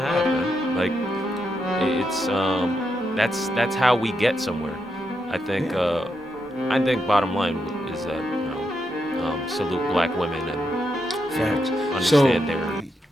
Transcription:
X:1
M:4/4
L:1/16
Q:1/4=75
K:Cm
V:1 name="Viola"
F, C E C B, G, A, G, ^F, C =E C D C =B, =A, | G,4 A, C B, A, G, =B, E C A, F, E, D, | C, C F D B, A, G, F, E, C A F E, C F A | D, =B, A F D, B, F A E, C A F D _B, A, G, |]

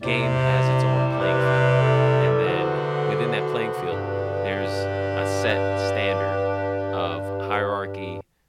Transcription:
X:1
M:3/4
L:1/8
Q:1/4=42
K:G
V:1 name="Clarinet"
c2 B A c2 | B6 |]
V:2 name="Alto saxophone"
z E2 E F F | G6 |]
V:3 name="Tenor saxophone"
z G,2 G, B, B, | D6 |]
V:4 name="Bass clarinet" clef=bass
C,2 C,2 D,2 | G,,6 |]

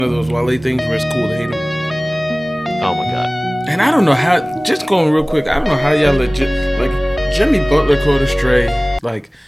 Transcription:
X:1
M:4/4
L:1/16
Q:1/4=80
K:F#
V:1 name="Lead electric guitar"
z4 d4 c2 d4 e f- | f12- f2 d2 | c2 c4 d4 c4 e2 |]
V:2 name="Grand piano"
z16 | z8 z2 c2 d f a2 | z16 |]
V:3 name="Grand piano"
D,,2 A,,2 D,2 F,2 D,4 A,2 F,2 | B,,2 F,2 D2 F2 D4 B2 F2 | F,2 C2 F2 A2 F4 A4 |]
V:4 name="Tonewheel organ"
z16 | z16 | [F,CA]16 |]
V:5 name="Sub bass" clef=bass
z16 | z16 | F,,,6 F,,,4 F,,,6 |]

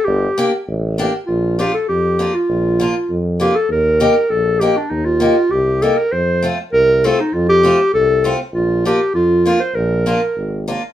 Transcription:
X:1
M:2/4
L:1/16
Q:1/4=99
K:Gm
V:1 name="Clarinet"
G4 z4 | [K:Bb] F2 G A G3 F- | F4- F z G A | B4 A2 G D |
E F3 G2 A B | c2 z2 B2 A E | F G3 A3 z | F2 G2 F3 c |
B6 z2 |]
V:2 name="Steel-string acoustic guitar"
z2 [B,DG]2 z2 [B,DG]2 | [K:Bb] z2 [B,DF]2 z2 [B,DF]2 | z2 [B,DF]2 z2 [B,DF]2 | z2 [B,EG]2 z2 [B,EG]2 |
z2 [B,EG]2 z2 [B,EG]2 | z2 [A,CF]2 z2 [A,CF]2 | z2 [A,CF]2 z2 [A,CF]2 | z2 [B,DF]2 z2 [B,DF]2 |
z2 [B,DF]2 z2 [B,DF]2 |]
V:3 name="Tuba" clef=bass
G,,,2 z2 A,,,4 | [K:Bb] B,,,4 F,,4 | B,,,4 F,,4 | E,,4 B,,,4 |
E,,4 C,,4 | F,,4 C,,4 | F,,4 C,,4 | B,,,4 F,,4 |
B,,,4 _A,,,4 |]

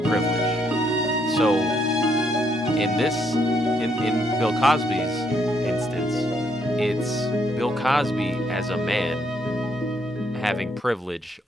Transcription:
X:1
M:4/4
L:1/16
Q:1/4=90
K:Ebm
V:1 name="Violin section"
g4 b4 a8 | g4 g12 | e4 f4 e6 d2 | c12- c2 z2 |]
V:2 name="Marimba"
E e G e E G G z E e G z E G e z | E e G e E G G z E e G z E G e z | A a c a A c c z A a c z A c a z | A a c a A c c z A a c z A c a z |]
V:3 name="Viola"
B4 G2 E6 F2 G2 | E4 G4 F2 E2 G2 B2 | A2 G2 F2 E2 A2 G2 A2 c2 | e12- e2 z2 |]
V:4 name="Analog synth pad"
[B,Ee]16- | [B,Ee]16 | [A,Ee]16- | [A,Ee]16 |]
V:5 name="Felt piano"
B,,,2 e2 E2 e2 B,,2 e2 E2 e2 | B,,,2 E2 B,2 e2 B,,2 e2 E2 e2 | C,,2 e2 E2 e2 C,,2 E2 A,2 e2 | C,,2 E2 A,2 e2 C,,2 E2 A,2 [ce]2 |]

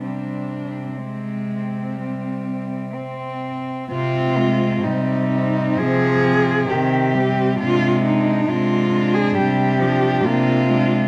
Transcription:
X:1
M:4/4
L:1/16
Q:1/4=65
K:Cm
V:1 name="Cello"
D4 C8- C2 z2 | F4 E4 A4 G4 | F2 E2 F3 A G4 F4 |]
V:2 name="Cello"
C4 C12 | z2 C4 C4 C4 C2 | D2 D4 D4 D4 D2 |]
V:3 name="Cello" clef=bass
G,4 A,4 G,4 C4 | C2 A,2 G,4 F,4 E,2 G,2 | A,4 A,4 G,2 F,2 B,2 A,2 |]
V:4 name="Cello" clef=bass
C,16 | C,4 C,4 C,4 C,4 | C,4 C,4 C,4 C,4 |]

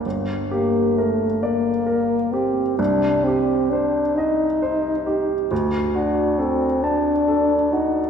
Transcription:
X:1
M:6/8
L:1/8
Q:3/8=44
K:Gm
V:1 name="Grand piano"
G,,, G B d B G | C,, G c e c G | D,, ^F A a A F |]
V:2 name="French horn"
z B, A, B,2 C | D C D E3 | z D C D2 E |]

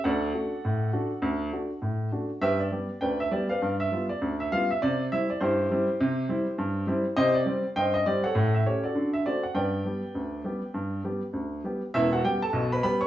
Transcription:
X:1
M:2/4
L:1/16
Q:"Swing 16ths" 1/4=101
K:G
V:1 name="Upright piano"
[Adf]8- | [Adf]4 z4 | [GBe] d3 [Bdg] e d [Bd=f]- | [Bd=f] e2 d2 e f e |
d2 e d [EGc]4- | [EGc]8 | [Gc_e] d3 [ceg] e d [A^cf]- | [A^cf] e c [FAd]2 e d f |
[Bdg]8- | [Bdg]6 z2 | [Ee] [Ff] [Gg] [Aa]2 [Bb] [Bb] [^c^c'] |]
V:2 name="Upright piano"
D,,2 [A,DF]2 A,,2 [A,DF]2 | D,,2 [A,DF]2 A,,2 [A,DF]2 | G,,2 [G,B,G]2 D,,2 [G,B,G]2 | G,,2 [G,B,=F]2 D,,2 [G,B,F]2 |
C,2 [G,CE]2 G,,2 [G,CE]2 | C,2 [G,CE]2 G,,2 [G,CE]2 | C,2 [G,CG]2 G,,2 [G,CG]2 | A,,2 [A,^CG]2 D,2 [A,=CF]2 |
G,,2 [G,B,G]2 D,,2 [G,B,G]2 | G,,2 [G,B,G]2 D,,2 [G,B,G]2 | [E,,,E,,]2 [G,B,]2 [B,,,B,,]2 [G,B,G]2 |]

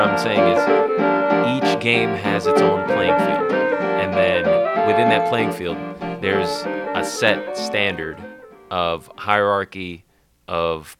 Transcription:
X:1
M:3/4
L:1/8
Q:"Swing" 1/4=191
K:Gm
V:1 name="Clarinet"
B z d B A A | B4 z2 | z3 A2 B | c B2 A c B- |
B z d c d =e | f4 z2 | z3 A A B | c B2 A c d- |
d e (3c A B c A | G6- | G4 z2 |]
V:2 name="Violin"
D z F D D C | D4 z2 | z3 D2 D | E D2 C E D- |
D z F E F G | A4 z2 | z3 C D D | E D2 C E ^F- |
^F G (3E C D E C | B,6- | B,4 z2 |]
V:3 name="Steel-string acoustic guitar"
[D,F,B,DG] z [D,F,B,DG] z [D,F,B,DG] z | [D,F,B,DG] z [D,F,B,DG] z [D,F,B,DG] z | [D,F,B,DG] z [D,F,B,DG] z [D,F,B,DG] z | [C,G,B,EG] z [C,G,B,EG] z [C,G,B,EG] z |
[D,F,B,DG] z [D,F,B,DG] z [D,F,B,DG] z | [D,F,B,DG] z [D,F,B,DG] z [D,F,B,DG] z | [D,F,B,DG] z [D,F,B,DG] z [D,F,B,DG] z | [E,G,B,DG] z [E,G,B,DG] z [E,G,B,DG] z |
[D,A,C^FA] z [D,A,CFA] z [D,A,CFA] z | [D,F,B,DG] z [D,F,B,DG] z [D,F,B,DG] z | [D,F,B,DG] z [D,F,B,DG] z [D,F,B,DG] z |]
V:4 name="Upright bass" clef=bass
D,,6 | G,,,6 | D,,6 | C,,2 B,,,2 A,,,2 |
G,,,6 | D,,6 | G,,,2 C,,2 D,,2 | E,,6 |
D,,6 | G,,,6 | D,,6 |]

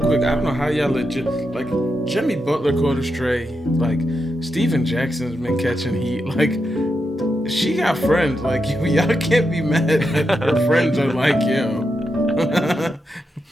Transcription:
X:1
M:3/4
L:1/8
Q:1/4=72
K:F#m
V:1 name="Felt piano"
d3 c B2 | G4 z2 | B3 A B2 | c e4- e |
d2 e2 d2 |]
V:2 name="Felt piano" clef=bass
B,,,2 [F,B,D]2 [F,B,D]2 | E,,2 [E,B,C]2 [E,B,C]2 | F,, F, [C,A,C] C, [C,A,C] F, | C,, G,, [E,G,C] E, [E,G,C] G,, |
B,, F, [A,B,D] A, [A,B,D] F, |]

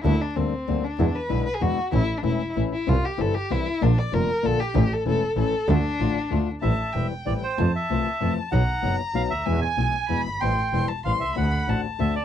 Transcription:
X:1
M:3/4
L:1/16
Q:1/4=191
K:Dm
V:1 name="Bandoneon"
z12 | z12 | z12 | z12 |
z12 | z12 | z12 | [K:Am] e6 z2 d2 c2- |
c2 e8 z2 | ^f6 z2 =f2 e2- | e2 ^g8 z2 | g6 z2 f2 e2 |
^f6 z2 e2 d2 |]
V:2 name="Violin"
E2 D2 C6 D2- | D2 =B4 B ^G ^F4 | E3 D E4 z2 E2 | F2 G2 A2 G2 E4 |
D2 d2 B4 A2 G2- | G2 A2 A4 A4 | D8- D2 z2 | [K:Am] a4 g8 |
a8 a4 | _b12 | ^g8 b4 | c'4 c'2 a2 c'4 |
b4 a8 |]
V:3 name="Nylon-string guitar"
[D,G,B,DA]2 z2 [D,G,B,DA]2 z2 [D,G,B,DA]2 z2 | [=B,,D,^G,=B,E]2 z2 [B,,D,G,B,E]2 z2 [B,,D,G,B,E]2 z2 | [E,A,^CE]2 z2 [E,A,CE]2 z2 [E,A,CE]2 z2 | [C,E,G,CE]2 z2 [C,E,G,CE]2 z2 [C,E,G,CE]2 z2 |
[D,B,DF]2 z2 [D,B,DF]2 z2 [D,B,DF]2 z2 | [E,A,^CE]2 z2 [E,A,CE]2 z2 [E,A,CE]2 z2 | [D,A,DF]2 z2 [D,A,DF]2 z2 [D,A,DF]2 z2 | [K:Am] [E,G,CE]2 z2 [E,G,CE]2 z2 [E,G,CE]2 z2 |
[C,E,A,CF]2 z2 [C,E,A,CF]2 z2 [C,E,A,CF]2 z2 | [B,,^F,B,^D^F]2 z2 [B,,F,B,DF]2 z2 [B,,F,B,DF]2 z2 | [B,,E,^G,B,E]2 z2 [B,,E,G,B,E]2 z2 [B,,E,G,B,E]2 z2 | [E,G,CE]2 z2 [E,G,CE]2 z2 [E,G,CE]2 z2 |
[D,A,C^F]2 z2 [D,A,CF]2 z2 [D,A,CF]2 z2 |]
V:4 name="Double bass" clef=bass
D,,2 z2 D,,2 z2 D,,2 z2 | E,,2 z2 =B,,,2 z2 E,,2 z2 | A,,,2 z2 E,,,2 z2 A,,,2 z2 | C,,2 z2 G,,,2 z2 C,,2 z2 |
B,,,2 z2 F,,,2 z2 B,,,2 z2 | A,,,2 z2 E,,,2 z2 A,,,2 z2 | D,,2 z2 A,,,2 z2 D,,2 z2 | [K:Am] A,,,2 z2 E,,,2 z2 A,,,2 z2 |
F,,2 z2 C,,2 z2 F,,2 z2 | B,,,2 z2 ^F,,,2 z2 B,,,2 D,,2 | E,,2 z2 B,,,2 z2 E,,2 G,,,2 | A,,,2 z2 E,,,2 z2 A,,,2 C,,2 |
D,,2 z2 A,,,2 z2 D,,2 z2 |]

